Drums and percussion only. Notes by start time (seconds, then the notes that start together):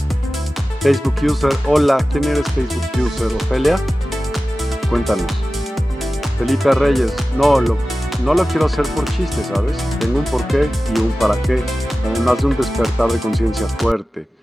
0.10 kick, closed hi-hat, shaker
0.23 shaker
0.34 open hi-hat, shaker
0.46 closed hi-hat, shaker
0.57 kick, clap, closed hi-hat, shaker
0.71 shaker
0.81 open hi-hat, shaker
0.94 closed hi-hat, shaker
1.05 kick, closed hi-hat, shaker
1.17 cross-stick, closed hi-hat, shaker
1.28 kick, open hi-hat, shaker
1.41 closed hi-hat, shaker
1.52 kick, clap, closed hi-hat, shaker
1.64 cross-stick, shaker
1.76 open hi-hat, shaker
1.88 closed hi-hat, shaker
1.99 kick, closed hi-hat, shaker
2.12 shaker
2.23 open hi-hat, shaker
2.35 closed hi-hat, shaker
2.46 kick, clap, closed hi-hat, shaker
2.59 shaker
2.70 open hi-hat, shaker
2.83 closed hi-hat, shaker
2.94 kick, closed hi-hat, crash, shaker
3.06 cross-stick, shaker
3.17 kick, open hi-hat, shaker
3.30 closed hi-hat, shaker
3.41 kick, clap, closed hi-hat, shaker
3.54 shaker
3.65 open hi-hat, shaker
3.77 closed hi-hat, shaker
3.88 kick, closed hi-hat, shaker
4.01 shaker
4.12 open hi-hat, shaker
4.24 closed hi-hat, shaker
4.35 kick, clap, closed hi-hat, shaker
4.48 shaker
4.59 open hi-hat, shaker
4.72 closed hi-hat, shaker
4.83 kick, closed hi-hat, shaker
4.95 cross-stick, shaker
5.06 open hi-hat, shaker
5.19 closed hi-hat, shaker
5.30 kick, clap, closed hi-hat, shaker
5.43 shaker
5.54 open hi-hat, shaker
5.66 closed hi-hat, shaker
5.77 kick, closed hi-hat, shaker
5.90 shaker
6.01 open hi-hat, shaker
6.13 closed hi-hat, shaker
6.24 kick, clap, closed hi-hat, shaker
6.38 shaker
6.48 open hi-hat, shaker
6.61 closed hi-hat, shaker
6.72 kick, closed hi-hat, shaker
6.84 cross-stick, shaker
6.95 kick, open hi-hat, shaker
7.08 closed hi-hat, shaker
7.19 kick, clap, closed hi-hat, shaker
7.32 shaker
7.43 open hi-hat, shaker
7.55 closed hi-hat, shaker
7.66 kick, closed hi-hat, shaker
7.79 shaker
7.90 open hi-hat, shaker
8.02 closed hi-hat, shaker
8.13 kick, clap, closed hi-hat, shaker
8.27 shaker
8.37 open hi-hat, shaker
8.50 closed hi-hat, shaker
8.61 kick, closed hi-hat, shaker
8.73 cross-stick, shaker
8.84 open hi-hat, shaker
8.97 closed hi-hat, shaker
9.08 kick, clap, closed hi-hat, shaker
9.21 shaker
9.32 open hi-hat, shaker
9.44 closed hi-hat, shaker
9.55 kick, closed hi-hat, shaker
9.68 shaker
9.79 open hi-hat, shaker
9.91 closed hi-hat, shaker
10.02 kick, clap, closed hi-hat, shaker
10.15 shaker
10.26 open hi-hat, shaker
10.38 closed hi-hat, shaker
10.50 kick, closed hi-hat, shaker
10.62 cross-stick, shaker
10.73 kick, open hi-hat, shaker
10.86 closed hi-hat, shaker
10.97 kick, clap, closed hi-hat, shaker
11.10 shaker
11.21 open hi-hat, shaker
11.33 closed hi-hat, shaker
11.44 kick, closed hi-hat, shaker
11.57 shaker
11.68 open hi-hat, shaker
11.80 closed hi-hat, shaker
11.91 kick, clap, closed hi-hat, shaker
12.04 shaker
12.15 open hi-hat, shaker
12.27 closed hi-hat, shaker
12.39 kick, closed hi-hat, shaker
12.51 cross-stick, shaker
12.62 open hi-hat, shaker
12.75 closed hi-hat, shaker
12.86 kick, clap, closed hi-hat, shaker
12.99 shaker
13.10 open hi-hat, shaker
13.22 closed hi-hat, shaker
13.33 kick, closed hi-hat, shaker
13.46 shaker
13.57 open hi-hat, shaker
13.69 closed hi-hat, shaker
13.80 kick, clap, closed hi-hat, shaker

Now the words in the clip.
Facebook user, hola, ¿quién eres Facebook user? ¿Ofelia? Cuéntanos. Felipe Reyes, no, lo, no lo quiero hacer por chiste, ¿sabes? Tengo un porqué y un para qué, además de un despertar de conciencia fuerte.